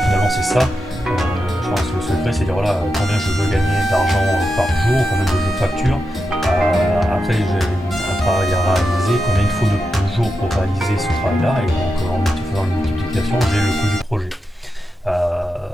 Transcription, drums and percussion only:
0.03 kick loud
0.32 tambourine medium
0.61 kick loud
0.61 clap loud
0.91 tambourine medium
1.19 kick loud
1.19 clap medium
1.49 tambourine medium
1.77 kick loud
1.77 clap loud
2.07 tambourine medium
2.36 kick loud
2.66 tambourine medium
2.94 kick loud
2.94 clap loud
3.25 tambourine medium
3.53 kick loud
3.81 tambourine medium
4.10 kick loud
4.10 clap loud
4.40 tambourine medium
4.69 kick loud
4.98 tambourine medium
5.27 kick loud
5.27 clap loud
5.57 tambourine medium
5.86 kick loud
6.15 tambourine medium
6.43 kick loud
6.43 clap loud
6.73 tambourine medium
7.02 kick loud
7.32 tambourine medium
7.61 kick loud
7.61 clap loud
7.91 tambourine medium
8.19 kick loud
8.48 tambourine medium
8.77 kick loud
8.77 clap loud
9.07 tambourine medium
9.35 kick loud
9.65 tambourine medium
9.94 kick loud
9.94 clap loud
10.23 tambourine medium
10.52 kick loud
10.52 clap medium
10.81 tambourine medium
11.10 kick loud
11.10 snare medium
11.26 high tom medium
11.39 mid tom medium
11.56 floor tom loud
11.68 kick loud
11.68 crash loud
11.98 tambourine medium
12.26 kick loud
12.26 clap loud
12.55 tambourine medium
12.84 kick loud
13.13 tambourine medium
13.42 kick loud
13.42 clap loud
13.71 tambourine medium

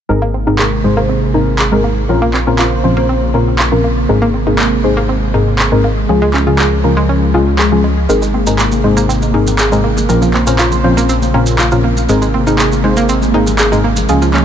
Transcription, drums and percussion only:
0.59 clap loud
1.59 clap loud
2.34 clap medium
2.59 clap loud
3.59 clap loud
4.59 clap loud
5.59 clap loud
6.34 clap medium
6.59 clap loud
7.59 clap loud
8.10 maracas medium
8.22 maracas soft
8.34 high conga medium
8.47 maracas medium
8.59 clap loud
8.59 maracas medium
8.72 high conga medium
8.72 maracas soft
8.97 maracas medium
9.10 maracas medium
9.22 high conga medium
9.22 maracas soft
9.47 low conga medium
9.47 maracas medium
9.59 clap loud
9.59 high conga medium
9.59 maracas medium
9.72 maracas soft
9.97 high conga medium
9.97 low conga medium
9.97 maracas medium
10.09 maracas medium
10.22 maracas soft
10.34 clap medium
10.34 high conga medium
10.47 maracas medium
10.59 clap loud
10.59 maracas medium
10.72 high conga medium
10.72 low conga medium
10.72 maracas soft
10.98 maracas medium
11.09 maracas medium
11.22 high conga medium
11.22 maracas soft
11.46 maracas medium
11.59 clap loud
11.59 high conga medium
11.59 maracas medium
11.72 maracas soft
11.97 high conga medium
11.97 maracas medium
12.09 maracas medium
12.22 maracas soft
12.34 high conga medium
12.47 maracas medium
12.59 clap loud
12.59 maracas medium
12.72 high conga medium
12.72 maracas soft
12.97 maracas medium
13.09 maracas medium
13.22 high conga medium
13.22 maracas soft
13.47 low conga medium
13.47 maracas medium
13.59 clap loud
13.59 high conga medium
13.59 maracas medium
13.72 maracas soft
13.96 high conga medium
13.96 low conga medium
13.96 maracas medium
14.09 maracas medium
14.22 maracas soft
14.34 clap medium
14.34 high conga medium

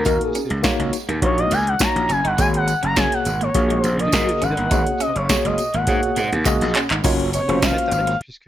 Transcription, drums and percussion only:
0.05 kick loud
0.05 closed hi-hat medium
0.05 tambourine medium
0.21 closed hi-hat soft
0.35 closed hi-hat medium
0.35 tambourine medium
0.50 closed hi-hat soft
0.64 kick loud
0.64 snare loud
0.64 closed hi-hat medium
0.64 tambourine medium
0.80 closed hi-hat medium
0.93 closed hi-hat medium
0.93 tambourine medium
1.09 closed hi-hat medium
1.22 kick loud
1.22 closed hi-hat loud
1.38 closed hi-hat soft
1.51 closed hi-hat medium
1.51 tambourine soft
1.67 closed hi-hat medium
1.79 kick loud
1.79 snare loud
1.79 closed hi-hat medium
1.79 tambourine loud
1.96 closed hi-hat medium
2.09 closed hi-hat medium
2.09 tambourine soft
2.25 closed hi-hat medium
2.38 kick loud
2.38 closed hi-hat medium
2.38 tambourine medium
2.54 closed hi-hat medium
2.67 closed hi-hat medium
2.67 tambourine soft
2.83 closed hi-hat medium
2.96 kick loud
2.96 snare loud
2.96 closed hi-hat medium
2.96 tambourine medium
3.12 closed hi-hat medium
3.25 closed hi-hat medium
3.25 tambourine medium
3.41 closed hi-hat medium
3.54 kick loud
3.54 closed hi-hat loud
3.54 tambourine soft
3.70 closed hi-hat medium
3.84 closed hi-hat medium
3.84 tambourine soft
3.99 closed hi-hat medium
4.12 kick loud
4.12 snare loud
4.12 closed hi-hat medium
4.12 tambourine medium
4.29 closed hi-hat medium
4.42 closed hi-hat medium
4.42 tambourine soft
4.57 closed hi-hat soft
4.71 kick loud
4.71 closed hi-hat medium
4.71 tambourine medium
4.87 closed hi-hat medium
5.00 closed hi-hat medium
5.00 tambourine medium
5.16 closed hi-hat medium
5.29 kick loud
5.29 snare loud
5.29 closed hi-hat medium
5.29 tambourine medium
5.45 closed hi-hat medium
5.58 closed hi-hat medium
5.58 tambourine medium
5.74 closed hi-hat medium
5.87 kick loud
5.87 closed hi-hat loud
5.87 tambourine soft
6.03 closed hi-hat medium
6.16 closed hi-hat medium
6.16 tambourine soft
6.33 closed hi-hat medium
6.45 kick loud
6.45 clap medium
6.45 closed hi-hat medium
6.45 tambourine loud
6.61 closed hi-hat medium
6.75 clap medium
6.75 closed hi-hat medium
6.75 tambourine soft
6.90 clap medium
6.90 closed hi-hat medium
7.04 kick loud
7.04 closed hi-hat loud
7.04 crash loud
7.04 tambourine medium
7.20 closed hi-hat medium
7.33 closed hi-hat medium
7.33 tambourine medium
7.49 closed hi-hat medium
7.62 kick loud
7.62 snare loud
7.62 closed hi-hat medium
7.62 tambourine medium
7.78 closed hi-hat medium
7.91 closed hi-hat medium
7.91 tambourine medium
8.07 closed hi-hat medium

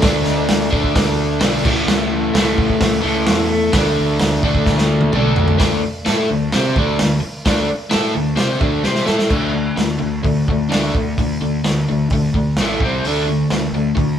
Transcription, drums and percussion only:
0.02 kick loud
0.02 snare loud
0.02 open hi-hat medium
0.49 snare loud
0.49 open hi-hat medium
0.73 kick medium
0.84 kick medium
0.96 kick loud
0.96 snare loud
0.96 open hi-hat medium
1.41 snare loud
1.41 open hi-hat medium
1.65 kick loud
1.65 crash loud
1.88 snare loud
2.35 snare loud
2.35 open hi-hat medium
2.58 kick medium
2.70 kick medium
2.81 kick loud
2.81 snare loud
2.81 open hi-hat medium
3.27 snare loud
3.27 open hi-hat medium
3.73 kick loud
3.73 snare loud
3.73 open hi-hat medium
4.20 snare loud
4.20 open hi-hat medium
4.43 kick medium
4.55 kick medium
4.66 kick medium
4.66 snare medium
4.78 snare medium
5.01 high tom medium
5.13 mid tom loud
5.36 floor tom loud
5.48 floor tom medium
5.60 kick loud
5.60 snare loud
5.60 open hi-hat medium
6.06 snare loud
6.06 open hi-hat medium
6.52 snare loud
6.52 open hi-hat medium
6.76 kick loud
6.99 snare loud
6.99 open hi-hat medium
7.46 kick loud
7.46 snare loud
7.46 open hi-hat medium
7.91 snare loud
7.91 open hi-hat medium
8.37 snare loud
8.37 open hi-hat medium
8.61 kick loud
8.84 snare medium
8.95 snare medium
9.06 snare medium
9.19 snare medium
9.30 kick loud
9.30 crash loud
9.77 snare medium
9.77 open hi-hat medium
10.24 kick loud
10.24 open hi-hat medium
10.48 kick medium
10.72 snare loud
10.72 open hi-hat medium
10.95 kick medium
11.18 kick loud
11.18 open hi-hat medium
11.64 snare medium
11.64 open hi-hat medium
12.10 kick loud
12.10 open hi-hat medium
12.34 kick medium
12.57 snare loud
12.57 open hi-hat medium
12.80 kick medium
13.05 open hi-hat medium
13.50 snare medium
13.50 open hi-hat soft
13.97 kick loud
13.97 open hi-hat soft

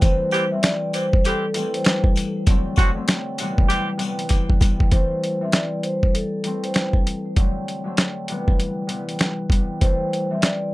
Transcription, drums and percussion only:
0.01 kick loud
0.01 closed hi-hat medium
0.01 sleigh bells soft
0.31 closed hi-hat medium
0.31 sleigh bells medium
0.63 snare loud
0.63 closed hi-hat loud
0.63 sleigh bells medium
0.93 closed hi-hat medium
0.93 sleigh bells medium
1.13 kick loud
1.24 closed hi-hat medium
1.24 sleigh bells medium
1.54 closed hi-hat medium
1.54 sleigh bells medium
1.74 closed hi-hat medium
1.84 snare loud
1.84 closed hi-hat medium
1.84 sleigh bells medium
2.04 kick loud
2.16 closed hi-hat medium
2.16 sleigh bells medium
2.46 kick loud
2.46 closed hi-hat medium
2.46 sleigh bells soft
2.76 kick loud
2.76 closed hi-hat medium
2.76 sleigh bells medium
3.08 snare loud
3.08 closed hi-hat loud
3.08 sleigh bells medium
3.38 closed hi-hat medium
3.38 sleigh bells medium
3.58 kick loud
3.69 closed hi-hat medium
3.69 sleigh bells medium
3.99 closed hi-hat medium
3.99 sleigh bells medium
4.19 closed hi-hat medium
4.29 kick medium
4.29 closed hi-hat medium
4.29 sleigh bells medium
4.50 kick medium
4.61 kick loud
4.61 closed hi-hat medium
4.61 sleigh bells medium
4.80 kick loud
4.91 kick loud
4.91 closed hi-hat medium
5.24 closed hi-hat medium
5.52 snare loud
5.52 closed hi-hat loud
5.83 closed hi-hat medium
6.03 kick medium
6.15 closed hi-hat medium
6.44 closed hi-hat medium
6.64 closed hi-hat medium
6.74 snare loud
6.74 closed hi-hat medium
6.93 kick medium
7.07 closed hi-hat medium
7.36 kick loud
7.36 closed hi-hat medium
7.68 closed hi-hat medium
7.97 snare loud
7.97 closed hi-hat medium
8.28 closed hi-hat medium
8.48 kick medium
8.60 closed hi-hat medium
8.89 closed hi-hat medium
9.09 closed hi-hat medium
9.19 snare loud
9.19 closed hi-hat medium
9.50 kick loud
9.50 closed hi-hat medium
9.81 kick loud
9.81 closed hi-hat medium
10.13 closed hi-hat medium
10.42 snare loud
10.42 closed hi-hat loud

